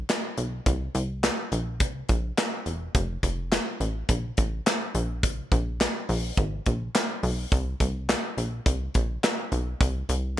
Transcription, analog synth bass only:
0.38 0.61 B1 medium
0.66 0.89 C2 loud
0.95 1.30 C2 loud
1.52 1.82 A#1 loud
1.80 2.04 C2 medium
2.09 2.32 A#1 loud
2.66 2.89 E1 medium
2.95 3.18 F1 loud
3.23 3.59 F1 loud
3.80 4.04 A1 medium
4.09 4.32 A#1 medium
4.38 4.61 A1 medium
4.95 5.41 A#1 medium
5.52 5.87 A#1 loud
6.09 6.32 A#1 loud
6.37 6.61 G#1 medium
6.66 6.90 A#1 medium
7.23 7.46 B1 medium
7.52 7.75 C2 loud
7.80 8.16 C2 loud
8.37 8.61 A#1 medium
8.66 8.89 C2 loud
8.95 9.18 A#1 medium
9.52 9.75 B1 loud
9.81 10.04 C2 loud
10.09 10.39 C2 loud

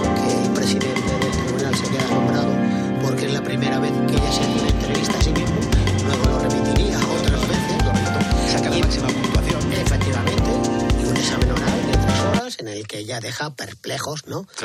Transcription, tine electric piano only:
0.00 2.06 A#3 medium
0.00 2.07 C4 medium
0.00 0.18 A4 medium
0.00 0.18 D5 medium
0.04 2.07 D4 medium
0.04 2.07 F4 medium
0.04 2.08 G4 medium
2.09 3.62 A#3 medium
2.09 3.62 C4 medium
2.09 3.63 D4 medium
2.09 3.63 F4 medium
2.09 3.63 G4 medium
3.65 4.17 A#3 medium
3.65 4.16 C4 medium
3.65 4.16 D4 medium
3.65 4.17 F4 medium
3.65 4.18 G4 medium
4.16 6.20 A3 medium
4.16 6.20 C4 medium
4.16 6.20 D4 medium
4.16 6.21 F4 medium
4.16 6.21 G4 medium
6.23 8.27 A3 medium
6.23 8.27 C4 medium
6.23 8.27 D4 medium
6.23 8.28 F4 medium
6.23 8.28 A4 medium
7.54 7.78 A5 medium
7.80 8.04 G5 medium
8.05 8.29 F5 medium
8.30 10.33 A#3 medium
8.30 10.34 C4 medium
8.30 10.34 D4 medium
8.30 10.35 F4 medium
8.30 10.35 G4 medium
10.37 11.64 A#3 medium
10.37 11.65 C4 medium
10.37 11.65 D4 medium
10.37 10.46 E4 medium
10.37 11.66 G4 medium
10.45 11.66 F4 medium
11.67 12.41 A#3 medium
11.67 12.41 C4 soft
11.67 12.41 D4 soft
11.67 11.94 F4 soft
11.67 11.94 A#4 medium
11.93 12.08 D5 medium
11.93 12.08 G5 medium
12.08 12.19 A#4 medium
12.08 12.19 E5 medium
12.19 12.34 A4 medium
12.19 12.34 D5 medium
12.34 12.41 F4 medium
12.34 12.41 A#4 medium

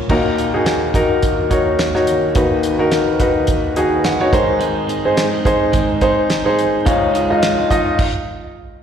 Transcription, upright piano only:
0.00 0.10 A#2 soft
0.00 0.11 F3 soft
0.00 0.12 C#4 medium
0.10 2.31 D#2 medium
0.10 2.32 A#2 medium
0.10 0.40 D#4 medium
0.10 0.40 F#4 medium
0.10 0.40 A#4 medium
0.54 0.83 D#4 medium
0.54 0.83 F#4 medium
0.54 0.83 G#4 medium
0.94 1.35 D#4 medium
0.94 1.35 F#4 medium
0.94 1.36 A#4 medium
1.50 1.80 D#4 medium
1.50 1.80 F#4 medium
1.50 1.81 C#5 medium
1.95 2.24 D#4 medium
1.95 2.24 F#4 medium
1.95 2.24 C#5 medium
2.35 4.29 D#2 medium
2.35 4.29 D#3 medium
2.35 2.65 D#4 medium
2.35 2.65 F#4 medium
2.35 2.65 B4 medium
2.79 3.09 D#4 medium
2.79 3.09 F#4 medium
2.79 3.09 A#4 medium
3.20 3.61 D#4 medium
3.20 3.61 F#4 medium
3.20 3.61 B4 medium
3.77 4.06 D#4 medium
3.77 4.06 F#4 medium
3.77 4.06 G#4 medium
3.77 4.03 D#5 medium
4.05 4.31 F#5 medium
4.20 4.31 D#4 medium
4.20 4.33 F#4 medium
4.20 4.33 C#5 medium
4.33 6.54 G#2 medium
4.33 6.54 D#3 medium
4.33 4.89 D#4 medium
4.33 4.89 G#4 medium
4.33 4.89 C5 medium
4.33 4.59 A#5 medium
5.05 5.35 D#4 medium
5.05 5.35 G#4 medium
5.05 5.35 C5 medium
5.45 5.86 D#4 medium
5.45 5.86 G#4 medium
5.45 5.86 C5 medium
6.01 6.31 D#4 medium
6.01 6.32 G#4 medium
6.01 6.32 C5 medium
6.45 6.75 D#4 medium
6.45 6.75 G#4 medium
6.45 6.75 C5 medium
6.86 7.95 C#2 medium
6.86 7.95 G#2 medium
6.86 7.16 D#4 medium
6.86 7.16 F4 medium
6.86 7.16 C#5 medium
7.30 7.60 D#4 medium
7.30 7.60 F4 medium
7.30 7.60 D#5 medium
7.70 7.99 D#4 medium
7.70 7.99 F4 medium
7.70 7.99 D#5 medium

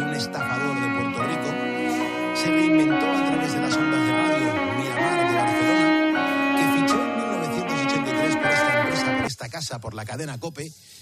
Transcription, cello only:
0.00 0.37 A#3 medium
0.41 1.23 C#4 medium
1.21 2.02 B3 medium
2.01 2.91 D#4 medium
2.92 3.34 C#4 medium
3.33 3.74 B3 medium
3.72 4.58 D#4 medium
4.56 5.01 C#4 medium
4.99 5.40 F4 medium
5.39 6.14 D#4 loud
6.15 6.94 C#4 medium
6.92 7.69 A#3 medium
7.67 8.05 C#4 medium
8.06 8.42 D#4 medium
8.43 8.84 D4 medium
8.82 9.24 C4 loud
9.23 9.27 A#3 medium

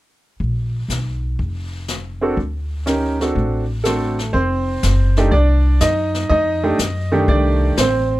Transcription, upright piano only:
2.21 2.35 C4 soft
2.21 2.36 D4 soft
2.21 2.36 F#4 soft
2.21 2.36 A4 medium
2.86 3.16 C#4 soft
2.86 3.17 D#4 soft
2.86 3.17 G4 soft
2.86 3.17 A#4 medium
3.20 3.63 C4 soft
3.20 3.63 D4 soft
3.20 3.63 F#4 soft
3.20 3.63 A4 soft
3.84 4.31 A3 soft
3.84 4.15 C4 soft
3.84 4.15 D4 soft
3.84 4.16 F#4 soft
3.84 4.35 A4 medium
3.84 4.16 C5 soft
4.33 5.28 C4 medium
4.33 5.28 C5 medium
5.17 5.31 A3 medium
5.17 5.31 D4 soft
5.17 5.31 D#4 medium
5.17 5.32 G4 medium
5.31 5.78 D4 medium
5.31 5.82 D5 medium
5.81 6.27 D#4 medium
5.81 6.28 D#5 medium
6.29 6.62 D#4 medium
6.29 7.24 D#5 medium
6.63 6.78 A3 medium
6.63 6.78 D4 medium
6.63 6.78 D#4 medium
6.63 6.78 G4 medium
7.12 7.74 D#3 medium
7.12 7.74 A3 medium
7.12 7.28 D4 medium
7.12 7.74 G4 medium
7.29 7.75 D4 medium
7.29 7.79 D5 medium
7.78 8.20 C4 medium
7.78 8.20 C5 medium

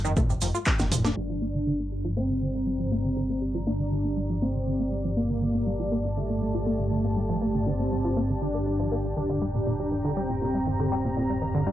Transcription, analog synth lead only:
1.17 2.07 D4 loud
2.17 3.57 C4 loud
3.67 4.32 D4 loud
4.42 5.07 C4 loud
5.17 6.07 A#3 loud
6.17 7.68 A3 loud
7.67 8.32 C4 loud
8.42 9.07 D4 loud
9.17 10.18 D4 loud
10.17 11.57 C4 loud
11.67 11.72 D4 loud

